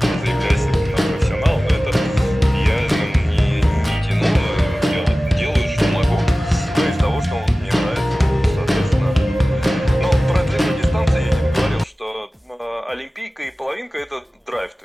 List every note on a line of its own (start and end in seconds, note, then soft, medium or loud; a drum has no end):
0.02 0.20 A#1 loud
0.02 0.13 G#3 loud
0.02 0.13 D4 medium
0.02 0.13 F4 loud
0.02 0.13 A#4 loud
0.02 snare loud
0.02 clap medium
0.02 ride medium
0.02 tambourine medium
0.14 ride soft
0.26 0.44 B1 loud
0.26 0.44 A#3 loud
0.26 0.44 D4 medium
0.26 0.44 F4 medium
0.26 0.44 G#4 medium
0.26 0.45 A#4 loud
0.26 ride medium
0.26 tambourine medium
0.39 snare soft
0.50 0.68 C2 loud
0.50 1.22 A#3 medium
0.50 1.22 C4 medium
0.50 1.22 D#4 medium
0.50 1.22 G4 medium
0.50 0.75 G#4 loud
0.50 1.22 A#4 medium
0.50 kick loud
0.50 ride loud
0.50 tambourine medium
0.74 1.09 G1 medium
0.74 1.25 A#4 loud
0.74 kick loud
0.74 ride medium
0.74 tambourine medium
0.85 ride soft
0.98 1.09 A#3 medium
0.98 1.09 D#4 medium
0.98 1.09 G4 medium
0.98 1.09 A#4 medium
0.98 snare loud
0.98 clap medium
0.98 ride medium
0.98 tambourine medium
1.21 1.40 A#1 medium
1.21 1.46 C5 medium
1.21 kick medium
1.21 ride medium
1.21 tambourine soft
1.46 1.64 G1 loud
1.46 1.65 D5 loud
1.46 kick loud
1.46 ride medium
1.46 tambourine soft
1.59 1.70 G4 medium
1.59 1.70 D#5 medium
1.64 1.71 B4 medium
1.69 1.87 A#1 medium
1.69 1.82 D#4 medium
1.69 1.83 C5 medium
1.69 2.21 C5 loud
1.69 kick loud
1.69 ride medium
1.69 tambourine medium
1.82 1.94 D4 medium
1.82 1.93 A#4 medium
1.93 2.12 A#1 medium
1.93 2.04 A#3 medium
1.93 2.06 A#3 medium
1.93 2.04 D#4 medium
1.93 2.06 G4 medium
1.93 2.05 G4 medium
1.93 2.05 A#4 loud
1.93 snare loud
1.93 clap medium
1.93 ride medium
1.93 tambourine medium
2.05 2.76 G3 medium
2.05 2.75 D#4 medium
2.05 ride soft
2.17 2.35 B1 medium
2.17 2.37 A#3 medium
2.17 2.37 C4 medium
2.17 2.37 D#4 medium
2.17 2.37 G4 medium
2.17 2.65 A#4 medium
2.17 2.37 C5 medium
2.17 kick loud
2.17 ride medium
2.17 tambourine medium
2.42 2.60 C2 loud
2.42 3.14 A#3 medium
2.42 3.14 C4 medium
2.42 3.14 D#4 medium
2.42 3.15 G4 medium
2.42 3.14 A#4 medium
2.42 kick loud
2.42 ride loud
2.42 tambourine medium
2.66 3.01 G1 medium
2.66 kick loud
2.66 ride medium
2.66 tambourine medium
2.78 ride soft
2.89 3.01 A#3 medium
2.89 3.01 D#4 medium
2.89 3.01 G4 medium
2.89 3.02 A#4 medium
2.89 snare loud
2.89 clap loud
2.89 ride medium
2.89 tambourine medium
3.14 3.32 D#2 medium
3.14 kick medium
3.14 ride medium
3.14 tambourine soft
3.38 3.56 C2 medium
3.38 3.51 G4 medium
3.38 3.50 D#5 medium
3.38 kick loud
3.38 ride medium
3.38 tambourine soft
3.51 3.63 D#4 medium
3.51 3.62 C5 medium
3.62 3.81 D#2 medium
3.62 3.75 D4 medium
3.62 3.73 A#4 medium
3.62 3.86 A#5 medium
3.62 kick loud
3.62 ride medium
3.62 tambourine medium
3.74 4.32 A#3 medium
3.74 4.32 G4 medium
3.85 4.04 G#1 loud
3.85 3.97 A#3 medium
3.85 3.97 D#4 medium
3.85 3.97 G4 medium
3.85 3.98 A#4 medium
3.85 4.11 D#5 medium
3.85 4.11 G5 medium
3.85 clap medium
3.85 tambourine medium
4.10 4.28 A1 loud
4.10 4.58 D#5 medium
4.10 tambourine medium
4.24 snare medium
4.35 4.53 A#1 loud
4.35 5.07 A#3 medium
4.35 4.41 C4 medium
4.35 5.07 F4 medium
4.35 5.07 G#4 medium
4.35 5.07 A#4 medium
4.35 4.58 C5 medium
4.35 kick loud
4.35 tambourine medium
4.35 crash medium
4.41 5.10 D4 medium
4.58 4.94 F2 medium
4.58 5.27 D5 loud
4.58 kick medium
4.58 ride medium
4.58 tambourine soft
4.82 4.94 G#3 medium
4.82 4.94 D4 medium
4.82 4.94 F4 medium
4.82 4.94 A#4 medium
4.82 snare loud
4.82 clap medium
4.82 ride medium
4.82 tambourine medium
5.06 5.25 D2 medium
5.06 kick medium
5.06 ride medium
5.06 tambourine soft
5.31 5.49 F2 loud
5.31 6.06 D5 loud
5.31 kick loud
5.31 ride medium
5.55 5.73 A#2 medium
5.55 kick loud
5.55 ride medium
5.55 tambourine medium
5.78 5.96 G#1 medium
5.78 5.89 G#3 medium
5.78 5.90 D4 medium
5.78 5.90 F4 medium
5.78 5.90 A#4 loud
5.78 snare loud
5.78 clap medium
5.78 ride medium
5.78 tambourine medium
5.92 ride soft
6.03 6.21 A1 loud
6.03 6.21 A#3 medium
6.03 6.21 D4 medium
6.03 6.21 F4 medium
6.03 6.21 G#4 medium
6.03 6.21 A#4 medium
6.03 7.44 F5 medium
6.03 kick loud
6.03 ride medium
6.03 tambourine medium
6.17 snare soft
6.27 6.45 A#1 loud
6.27 6.99 A#3 medium
6.27 6.99 D4 medium
6.27 6.99 F4 medium
6.27 6.99 G#4 medium
6.27 6.99 C5 medium
6.27 kick loud
6.27 ride loud
6.27 tambourine medium
6.52 6.86 F2 medium
6.52 kick loud
6.52 ride medium
6.52 tambourine soft
6.65 snare soft
6.75 6.86 G#3 medium
6.75 6.86 D4 medium
6.75 6.86 F4 loud
6.75 6.86 A#4 loud
6.75 snare loud
6.75 clap medium
6.75 ride medium
6.75 tambourine medium
6.99 7.17 D2 loud
6.99 kick medium
6.99 ride medium
6.99 tambourine soft
7.23 7.41 F2 loud
7.23 ride medium
7.47 7.66 A#2 loud
7.47 kick loud
7.47 ride medium
7.47 tambourine medium
7.71 7.89 A#1 loud
7.71 7.82 G#3 medium
7.71 7.82 D4 medium
7.71 7.83 F4 loud
7.71 7.83 A#4 loud
7.71 snare loud
7.71 clap medium
7.71 ride medium
7.71 tambourine medium
7.95 8.13 B1 loud
7.95 8.14 A#3 medium
7.95 8.14 D4 medium
7.95 8.14 F4 medium
7.95 8.14 G#4 medium
7.95 8.14 A#4 loud
7.95 ride medium
7.95 tambourine medium
8.10 snare soft
8.19 8.38 C2 loud
8.19 8.91 A#3 medium
8.19 8.91 C4 medium
8.19 8.91 D#4 medium
8.19 8.44 G4 loud
8.19 8.91 A#4 medium
8.19 8.91 G5 medium
8.19 kick loud
8.19 ride loud
8.19 tambourine medium
8.44 8.61 G1 medium
8.44 8.79 G#4 loud
8.44 kick loud
8.44 ride medium
8.44 tambourine medium
8.68 8.85 G1 loud
8.68 8.79 A#3 medium
8.68 8.79 D#4 medium
8.68 8.79 G4 loud
8.68 8.79 C5 medium
8.68 snare loud
8.68 clap medium
8.68 ride medium
8.68 tambourine medium
8.77 8.80 A4 medium
8.81 8.93 A#4 loud
8.92 9.10 C3 loud
8.92 11.53 C5 loud
8.92 kick medium
8.92 ride medium
8.92 tambourine soft
9.15 9.34 G2 loud
9.15 9.27 G4 medium
9.15 9.27 D#5 medium
9.15 kick loud
9.15 ride medium
9.27 9.39 D#4 medium
9.27 9.39 C5 medium
9.39 9.58 C2 medium
9.39 9.51 D4 medium
9.39 9.51 A#4 medium
9.39 kick loud
9.39 ride medium
9.39 tambourine medium
9.52 10.09 A#3 medium
9.52 10.09 G4 medium
9.63 9.81 A#1 loud
9.63 9.74 A#3 medium
9.63 9.75 D#4 loud
9.63 9.75 G4 medium
9.63 9.75 C5 medium
9.63 snare loud
9.63 clap medium
9.63 ride medium
9.63 tambourine medium
9.87 10.05 B1 medium
9.87 10.06 A#3 loud
9.87 10.06 C4 medium
9.87 10.06 D#4 medium
9.87 10.06 G4 medium
9.87 10.06 C5 loud
9.87 kick medium
9.87 ride medium
9.87 tambourine medium
10.01 snare soft
10.12 10.30 C2 loud
10.12 10.84 A#3 medium
10.12 10.83 C4 medium
10.12 10.18 D4 medium
10.12 10.83 G4 medium
10.12 10.83 C5 loud
10.12 kick loud
10.12 ride loud
10.12 tambourine medium
10.18 10.86 D#4 medium
10.36 10.71 G1 medium
10.36 kick loud
10.36 ride medium
10.36 tambourine medium
10.47 snare soft
10.47 ride soft
10.58 10.70 A#3 medium
10.58 10.70 D#4 medium
10.58 10.70 G4 medium
10.58 10.71 C5 medium
10.58 snare loud
10.58 clap medium
10.58 ride medium
10.58 tambourine medium
10.83 11.01 D#2 medium
10.83 kick medium
10.83 ride medium
10.83 tambourine soft
11.07 11.25 C2 medium
11.07 11.19 D#4 medium
11.07 11.19 C5 medium
11.07 kick loud
11.07 ride medium
11.07 tambourine soft
11.20 11.43 D4 medium
11.20 11.43 A#4 medium
11.32 11.49 D#2 medium
11.32 kick medium
11.32 ride medium
11.32 tambourine medium
11.44 11.84 A#3 medium
11.44 11.84 G4 medium
11.55 11.73 G#1 loud
11.55 11.66 A#3 medium
11.55 11.66 D#4 medium
11.55 11.67 G4 medium
11.55 11.67 C5 medium
11.55 snare loud
11.55 clap medium
11.55 ride medium
11.55 tambourine medium
11.79 11.84 A1 loud
11.79 11.84 A#3 loud
11.79 11.84 C4 medium
11.79 11.84 D#4 medium
11.79 11.84 A#4 loud
11.79 ride medium
11.79 tambourine medium